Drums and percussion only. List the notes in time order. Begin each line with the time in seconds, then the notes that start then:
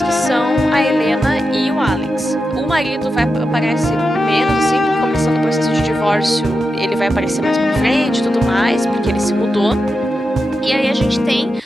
0.09 cajon slap
0.41 cajon slap
0.58 cajon bass
0.74 cajon slap
0.90 cajon slap
1.06 cajon slap
1.22 cajon bass
1.39 cajon slap
1.71 cajon slap
1.87 cajon bass
2.03 cajon slap
2.20 cajon slap
2.37 cajon slap
2.53 cajon bass
2.68 cajon bass
2.84 cajon slap
3.01 cajon slap
3.18 cajon bass, cajon slap
3.35 cajon slap
3.51 cajon slap
3.67 cajon slap
3.84 cajon bass
3.99 cajon slap
4.33 cajon slap
4.49 cajon bass
4.65 cajon slap
4.98 cajon slap
5.15 cajon bass, cajon slap
5.30 cajon slap
5.47 cajon slap
5.63 cajon slap
5.79 cajon bass
5.95 cajon slap
6.29 cajon slap
6.44 cajon bass
6.61 cajon slap
6.77 cajon slap
6.94 cajon slap
7.11 cajon bass, cajon slap
7.27 cajon slap
7.60 cajon slap
7.76 cajon bass
7.92 cajon slap
8.25 cajon slap
8.41 cajon bass
8.58 cajon slap
8.74 cajon slap
8.91 cajon slap
9.06 cajon bass, cajon slap
9.23 cajon slap
9.39 cajon slap
9.56 cajon slap
9.71 cajon bass, cajon slap
9.88 cajon slap
10.04 cajon slap
10.20 cajon slap
10.36 cajon bass
10.53 cajon slap
11.01 cajon bass
11.18 cajon slap
11.33 cajon slap